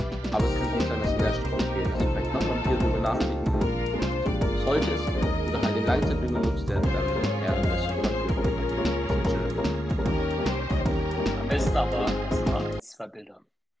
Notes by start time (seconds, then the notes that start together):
Already playing: G2 G4 D5 F5 B5
0.00 B1 G4 B4 E5
0.12 snare
0.23 F4 D5, snare, closed hi-hat
0.32 snare
0.39 C2 C3 A#3 C4 D#4 G4 A#4 C5, kick, crash, ride
0.64 ride
0.72 A#3 C4 D#4 G4 A#4
0.78 D#2 C5, snare, ride
1.03 G1 A#3 C4 D#4 G4 D#5, kick, ride
1.19 A#1 A#3 C4 D#4 G4 A#4 D#5, kick, ride
1.44 C2 C5, ride
1.52 A#3 C4 D#4 G4 C5
1.58 B1 D#4 G4 A#4, snare, ride
1.85 kick, ride
1.94 A#3 C4 D#4 G4 C5
1.99 C2 C3 A3 C4 D#4 F4 A4 C5, kick, ride
2.25 ride
2.33 A3 C4 D#4 F4 C5
2.40 A1, snare, ride
2.65 C#2 A3 C4 D#4 F4 G4, kick, ride
2.80 C2 A3 C4 D#4 F4 C5, kick, ride
3.06 D#5, ride
3.13 A3 C4 D#4 F4 G4
3.20 C#2 F5, snare, ride
3.46 C2 A5, kick, ride
3.53 A3 C4 D#4 F4 G4
3.60 A#1 A#2 G#3 A#3 D4 F4 A#4, kick, ride
3.86 ride
3.93 G#3 A#3 D4 F4 G#4
4.01 C2 C5, snare, ride
4.25 A#1 G#3 A#3 D4 F4 G4 D5, kick, ride
4.41 G1 G#3 A#3 D4 F4 G#4 A#4 D5, kick, ride
4.67 ride
4.75 G#3 A#3 D4 F4 A#4
4.82 D2, snare, ride
5.07 kick, ride
5.14 G#3 A#3 D4 F4 C5
5.22 D#2 D#3 G#3 A#3 C#4 D#4 G#4 A#4 D#5, kick, ride
5.48 ride
5.54 G#3 A#3 C#4 D#4 A#4
5.62 G2, snare, ride
5.87 F2 G#3 A#3 C#4 D#4 A#4, kick, ride
5.95 snare
6.02 D#2 D#3 G3 A#3 C#4 D#4 A#4, kick, ride
6.28 ride
6.35 G3 A#3 C#4 D#4 A#4
6.43 C#2, kick, snare, ride
6.67 C2, mid tom, ride
6.75 G3 A#3 C#4 D#4 A#4, floor tom
6.83 C#2 C#3 G#3 C4 C#4 F4 G#4 C5 F5 C6, kick, ride
7.08 ride
7.15 G#3 C4 C#4 F4 A#4
7.23 G#2 C#5, snare, ride
7.48 G2 G#3 C4 C#4 F4 C5 F5, kick, ride
7.63 F2 G#3 C4 C#4 F4 G#4 C5 D#5 F5, kick, ride
7.89 C#5, ride
7.97 G#3 C4 C#4 F4 G#4
8.03 A1 C5, snare, ride
8.29 C#4 F4 A#4, kick, ride
8.37 G#3 C4 C#4 F4 A#4
8.44 A#1 A#2 G#3 A#3 C#4 F4 A#4 F5 A#5, kick, ride
8.69 ride
8.77 G#3 A#3 C#4 F4 C#5
8.84 C#2, snare, ride
9.09 C2 G#3 A#3 C#4 F4 A#4, kick, ride
9.25 A#1 G#3 A#3 C#4 F4 A#4, kick, ride
9.50 ride
9.58 G#3 A#3 C#4 F4 A#4
9.64 D2, snare, ride
9.90 kick, ride
9.98 G#3 A#3 C#4 F4 A#4
10.04 D#2 D#3 G3 A#3 C#4 D#4 G4 A#4 C#5 D#5, kick, ride
10.31 ride
10.38 G3 A#3 C#4 D#4 A#4
10.45 C2 C5, snare, ride
10.70 C#2 G3 A#3 C#4 D#4 G4 D#5, kick, ride
10.78 C5
10.85 D#2 G3 A#3 C#4 D#4 G4 A#4, kick, ride
11.11 ride
11.18 G3 A#3 C#4 D#4 G4
11.26 G1, snare, ride
11.51 C4 F4 G#4, kick, ride
11.58 G3 A#3 C#4 D#4 C5
11.66 G#1 G#2 G#3 C4 D#4 F4 G#4 C5 F5 C6, kick, ride
11.92 ride
11.98 G#3 C4 D#4 F4 C5
12.07 G1, snare, ride
12.31 A#1 G#3 C4 D#4 F4 C5, kick, ride
12.46 G#1 G#3 C4 D#4 F4 C5, kick, snare, ride
12.60 snare
12.72 ride